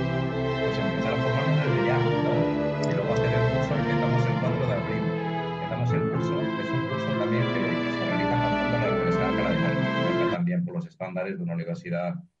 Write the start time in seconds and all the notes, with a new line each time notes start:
Already playing: C2 C3 E3 C4 E4 G4 C5 E5
0.12 C3
0.17 C4
0.22 E4
0.26 A4
0.30 C2 C3 C4 A4 C5 E5
0.76 A3
0.97 A3 A4 C5 E5
1.42 C4
1.48 D3
1.52 A#3
1.57 F4
1.61 A#4
1.66 D2 F4 A#4 D5
2.11 D4
2.15 D3
2.20 G#3
2.24 E4
2.29 B4
2.34 D2 D4 G#4 E5
2.81 C3 E4
2.89 A3
2.94 E4
2.98 C5
3.03 C2 A3 A4 E5
3.50 C4
3.55 D3
3.60 D4
3.64 F4
3.69 A#4
3.73 D2 A#3 F4 D5
4.20 F3
4.26 E3
4.31 C4
4.35 E4
4.40 A4
4.44 E1 E2 E3 E4 C5
4.99 E3
5.03 B3
5.07 E4
5.12 G#4
5.16 E1 E2 E4 G#4 B4
5.90 A1 A2 A4
6.14 C4 E4 F4 C5
6.40 E4 A4
6.65 A1 A2 E4 C5
6.88 E4 G4 C5 E5
7.14 F4 C5
7.38 B1 B2 G#3 E4 D5 E5
7.61 G#3 D4 D5 E5
7.87 G#4
8.11 B1 B2 D4 D5
8.35 G#3 D5 E5
8.60 D5
8.83 C2 C3 A4
9.08 A3 C4 C5 E5
9.32 E4 A4
9.56 C2 C3 E4 C5
9.80 A3 C5 E5
10.04 F4 C5
10.28 A1 A2 A3 E4 C5 E5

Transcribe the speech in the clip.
Pues empezar a formarnos desde ya, ¿no? Y luego hacer el curso, empezamos el 4 de abril. Empezamos el curso, es un curso también que, que se realiza conjunto a la Universidad de Alcalá de Henares, que marca también por los estándares de una universidad